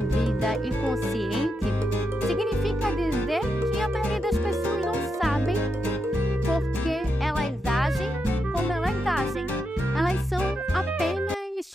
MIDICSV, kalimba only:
0, 0, Header, 1, 2, 480
1, 0, Start_track
1, 0, Tempo, 302419
1, 1121, Time_signature, 3, 2, 24, 8
1, 18000, End_track
2, 0, Start_track
2, 0, Title_t, "Kalimba"
2, 0, Program_c, 0, 108
2, 0, Note_on_c, 0, 68, 90
2, 416, Note_on_c, 0, 72, 83
2, 419, Note_off_c, 0, 68, 0
2, 873, Note_off_c, 0, 72, 0
2, 874, Note_on_c, 0, 71, 87
2, 1341, Note_off_c, 0, 71, 0
2, 1374, Note_on_c, 0, 69, 79
2, 2282, Note_off_c, 0, 69, 0
2, 2884, Note_on_c, 0, 68, 94
2, 3308, Note_off_c, 0, 68, 0
2, 3362, Note_on_c, 0, 72, 79
2, 3539, Note_on_c, 0, 70, 94
2, 3546, Note_off_c, 0, 72, 0
2, 3814, Note_off_c, 0, 70, 0
2, 3829, Note_on_c, 0, 68, 72
2, 4019, Note_off_c, 0, 68, 0
2, 4021, Note_on_c, 0, 71, 75
2, 4140, Note_off_c, 0, 71, 0
2, 4270, Note_on_c, 0, 67, 76
2, 5168, Note_off_c, 0, 67, 0
2, 5744, Note_on_c, 0, 70, 84
2, 6222, Note_off_c, 0, 70, 0
2, 6244, Note_on_c, 0, 72, 81
2, 6666, Note_off_c, 0, 72, 0
2, 6714, Note_on_c, 0, 70, 78
2, 6881, Note_off_c, 0, 70, 0
2, 7027, Note_on_c, 0, 72, 67
2, 7153, Note_off_c, 0, 72, 0
2, 7187, Note_on_c, 0, 73, 93
2, 7662, Note_off_c, 0, 73, 0
2, 7669, Note_on_c, 0, 77, 85
2, 8143, Note_off_c, 0, 77, 0
2, 8159, Note_on_c, 0, 75, 84
2, 8323, Note_off_c, 0, 75, 0
2, 8659, Note_on_c, 0, 68, 86
2, 9106, Note_on_c, 0, 72, 76
2, 9117, Note_off_c, 0, 68, 0
2, 9276, Note_off_c, 0, 72, 0
2, 9299, Note_on_c, 0, 68, 88
2, 9571, Note_off_c, 0, 68, 0
2, 9583, Note_on_c, 0, 70, 80
2, 10663, Note_off_c, 0, 70, 0
2, 18000, End_track
0, 0, End_of_file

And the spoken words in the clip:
vida inconsciente, significa dizer que a maioria das pessoas não sabem por que elas agem como elas agem. Elas são apenas